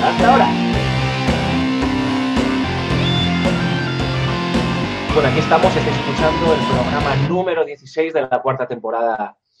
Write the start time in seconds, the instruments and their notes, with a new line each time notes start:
Already playing: distorted electric guitar A#2 F3 A#3
0.08 lead electric guitar A#4
0.17 picked electric bass G2, distorted electric guitar A#2 F3 A#3, kick, snare, open hi-hat
0.44 distorted electric guitar A#2 F3 A#3, lead electric guitar G4
0.73 picked electric bass C2, distorted electric guitar C3 G3 C4, kick, open hi-hat
0.99 distorted electric guitar C3 G3 C4
1.27 picked electric bass E2, distorted electric guitar C3 G3 C4, kick, snare, open hi-hat
1.53 distorted electric guitar C3 G3 C4
1.82 picked electric bass G2, distorted electric guitar C3 G3 C4, kick, open hi-hat
2.09 distorted electric guitar C3 G3 C4
2.35 picked electric bass G2, distorted electric guitar C3 G3 C4, kick, snare, open hi-hat
2.64 picked electric bass F1, distorted electric guitar F2 C3 F3, lead electric guitar G4
2.78 lead electric guitar C5
2.90 picked electric bass F1, distorted electric guitar F2 C3 F3, lead electric guitar D5, kick, open hi-hat
3.04 lead electric guitar F5
3.17 distorted electric guitar F2 C3 F3
3.44 picked electric bass A1, distorted electric guitar F2 C3 F3, kick, snare, open hi-hat
3.60 lead electric guitar G5
3.71 distorted electric guitar F2 C3 F3
3.87 lead electric guitar F5
3.98 picked electric bass C2, distorted electric guitar F2 C3 F3, kick, open hi-hat
4.14 lead electric guitar D5
4.26 distorted electric guitar F2 C3 F3, lead electric guitar C5
4.54 picked electric bass D2, distorted electric guitar F2 C3 F3, kick, snare, open hi-hat
4.82 picked electric bass G1, distorted electric guitar G2 D3 G3
5.09 picked electric bass G1, distorted electric guitar G2 D3 G3, lead electric guitar D5 F5, kick, open hi-hat
5.36 distorted electric guitar G2 D3 G3, lead electric guitar D5 F5
5.62 picked electric bass B1, distorted electric guitar G2 D3 G3, lead electric guitar F4 D5, kick, snare, open hi-hat
5.91 distorted electric guitar G2 D3 G3, lead electric guitar F4 D5
6.18 picked electric bass D2, distorted electric guitar G2 D3 G3, lead electric guitar B4, kick, snare
6.45 distorted electric guitar G2 D3 G3, snare
6.60 snare
6.73 picked electric bass F2, distorted electric guitar G2 D3 G3, kick, snare
6.99 picked electric bass G1, distorted electric guitar G2 D3 G3, kick, crash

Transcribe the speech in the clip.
¡Hasta ahora! Bueno, aquí estamos, estáis escuchando el programa número 16 de la cuarta temporada